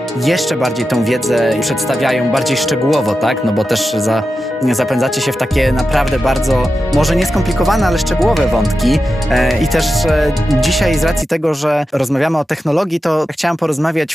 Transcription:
Already playing: A#2 D#3 F#3 D#4 F#4 A#4 D#5
0.08 D#4 G#4, closed hi-hat
0.22 D#5, closed hi-hat
0.37 D#4 A#4, closed hi-hat
0.52 A#4
0.65 D#4, closed hi-hat
0.80 D#5, closed hi-hat
0.94 D#2 B2 G#3 D#4 G#4, closed hi-hat
1.08 B4
1.22 D#4 G#4, closed hi-hat
1.37 D#5, closed hi-hat
1.51 D#4 B4, closed hi-hat
1.66 B4
1.80 D#4, closed hi-hat
1.94 D#5, closed hi-hat
2.09 D#4, closed hi-hat
2.24 B4
2.37 D#4 A#4, closed hi-hat
2.51 D#5, closed hi-hat
2.65 D#4 B4, closed hi-hat
2.80 B4
2.93 D#4, closed hi-hat
3.08 D#5, closed hi-hat
3.23 D#4
3.37 B4
3.51 D#4
3.64 D#5
3.79 D#4
3.93 B4
4.07 D#4
4.22 D#5
4.37 D#4
4.51 B4
4.65 G#4
4.79 D#5
4.93 G#5
5.08 G#4
5.22 B5
5.36 B4
5.51 D#1 A#2 D#3 F#3 D#4 F#4 D#5, kick, closed hi-hat
5.64 A#4, mid tom
5.79 D#4, closed hi-hat
5.93 D#5, closed hi-hat
6.07 D#4, finger snap, kick, closed hi-hat, mid tom
6.22 A#4
6.36 D#4, closed hi-hat
6.50 D#5, closed hi-hat, mid tom
6.64 D#4 C#5, kick, closed hi-hat
6.79 A#4
6.93 D#4, closed hi-hat, mid tom
7.08 D#5, closed hi-hat
7.21 D#4 F5, finger snap, kick, closed hi-hat
7.36 A#4, mid tom
7.51 D#4, closed hi-hat
7.65 D#5, closed hi-hat
7.79 D#4 G#4 D#5, kick, closed hi-hat, mid tom
7.94 A#4
8.08 D#4, closed hi-hat
8.22 D#5, closed hi-hat, mid tom
8.37 D#4, finger snap, kick, closed hi-hat
8.51 A#4
8.65 D#4, closed hi-hat, mid tom
8.80 D#5, closed hi-hat
8.89 D#5
8.94 D#4 C#5, kick, closed hi-hat
9.08 A#4, mid tom
9.22 D#4, closed hi-hat
9.36 D#5, closed hi-hat
9.51 D#4 F5, finger snap, kick, closed hi-hat, mid tom
9.67 A#4
9.79 D#4, closed hi-hat
9.94 D#5, closed hi-hat, mid tom
10.08 D#1 B2 G#3 D#4 D#5, kick, closed hi-hat
10.23 B4
10.37 D#4, closed hi-hat, mid tom
10.51 D#5, closed hi-hat
10.65 D#4, finger snap, kick, closed hi-hat
10.79 B4, mid tom
10.94 D#4, closed hi-hat
11.08 D#5, closed hi-hat

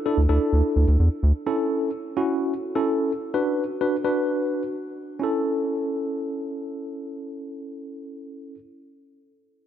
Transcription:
0.06 D4 E4 A4
0.18 D2
0.29 D2 D4 E4 A4
0.53 D2
0.76 D2
0.88 D2
1.00 E2
1.23 D2
1.46 C#4 E4 A4
2.17 C#4 E4 F#4
2.75 C#4 E4 A4
3.34 D4 F#4 B4
3.81 D4 F#4 B4
4.04 D4 F#4 B4
5.19 C#4 E4
5.23 A4

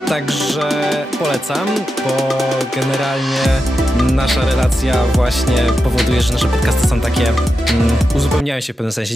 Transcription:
Already playing: riser
0.07 E2 G3 B3 D4 F#4 G4 B4 D5 G5, kick, snare, closed hi-hat
0.28 D4, snare, closed hi-hat
0.40 E2 G3 D4 F#4 G4 B4 D5 G5, closed hi-hat
0.49 E2 B3 G4 G5, kick, snare, closed hi-hat
0.61 high woodblock
0.71 D4, snare, closed hi-hat
0.82 E2 G3 D4 F#4 G4 B4 D5 G5
0.92 E2 G3 B3 D4 G4 D5 G5, kick, snare, closed hi-hat
1.13 D4, snare, closed hi-hat
1.25 E2 G3 D4 F#4 G4 B4 D5 G5, closed hi-hat
1.34 E2 G3 B3 D4 F#4 G4 B4 D5 G5, kick, snare, closed hi-hat
1.55 D4, snare, closed hi-hat
1.67 E2 G3 D4 F#4 G4 B4 D5 G5
1.76 E2 G3 B3 D4 F#4 G4 B4 D5 G5, kick, snare, closed hi-hat
1.88 snare
1.97 E2 G3 B3 D4 F#4 G4 B4 D5 G5, snare, closed hi-hat
2.09 snare, closed hi-hat
2.18 E2 G3 B3 D4 G4 B4 D5 G5, kick, snare, closed hi-hat
2.30 snare, high woodblock
2.40 E2 G3 B3 D4 F#4 G4 B4 D5 G5, snare, closed hi-hat
2.51 snare
2.61 E2 G3 B3 D4 G4 B4 D5 G5, kick, snare, closed hi-hat, reverse cymbal
2.73 snare
2.82 E2 G3 B3 D4 F#4 G4 B4 D5 G5, snare, closed hi-hat
2.94 snare, closed hi-hat
3.03 snare
3.15 high tom
3.36 snare
3.45 C2 A3 C4 E4 G4 A4 D5 E5, kick, closed hi-hat, crash, impact
3.66 C4, closed hi-hat
3.78 C2 C4 D4 E4 G4 A4 D5 E5, closed hi-hat
3.88 closed hi-hat
3.99 E4, high woodblock
4.09 C2 C4 E4 G4 A4 E5, kick, closed hi-hat
4.20 A3 D4 D5
4.30 clap, closed hi-hat
4.41 C2 C4 E4 G4 A4 D5
4.51 closed hi-hat
4.63 D4, kick, closed hi-hat
4.72 C2 C4 E4 G4 A4 D5, closed hi-hat
4.93 C2 A3 C4 E4 G4 A4 C5 G5, closed hi-hat
5.14 C2 A3 D5, kick, closed hi-hat
5.26 E4 E5
5.35 C4, closed hi-hat
5.47 C2 C4 D4 E4 G4 A4 D5, closed hi-hat
5.57 E4 E5, closed hi-hat
5.68 E4, high woodblock
5.78 C2 C4 E4 G4 A4 E5 G5, kick, closed hi-hat
5.90 A3
5.99 clap, closed hi-hat
6.11 C2 C4 E4 G4 A4 D5
6.20 kick, closed hi-hat
6.32 D4, closed hi-hat
6.41 C2 C4 E4 G4 A4 D5, closed hi-hat, high woodblock
6.53 A4 A5
6.62 C2 A3 C4 E4 G4 A4 C5, closed hi-hat
6.83 D2 A3 F#4 D5 F#5, kick, closed hi-hat
7.05 B3, closed hi-hat
7.16 D2 C4 E4 F#4 B4 D5 F#5, closed hi-hat
7.26 closed hi-hat
7.37 D4, high woodblock
7.47 D2 C4 E4 F#4 B4 E5, kick, closed hi-hat
7.58 A3 E4 E5
7.68 clap, closed hi-hat
7.80 D2 B3 C4 E4 F#4 B4 D5
7.89 closed hi-hat
8.01 C4, kick, closed hi-hat
8.10 D2 C4 D4 E4 F#4 B4 D5, closed hi-hat
8.31 D2 A3 C4 E4 F#4 A4 B4 D5 A5, closed hi-hat

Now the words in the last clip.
Także polecam, bo generalnie nasza relacja właśnie powoduje, że nasze podcasty są takie mm, uzupełniają się w pewnym sensie.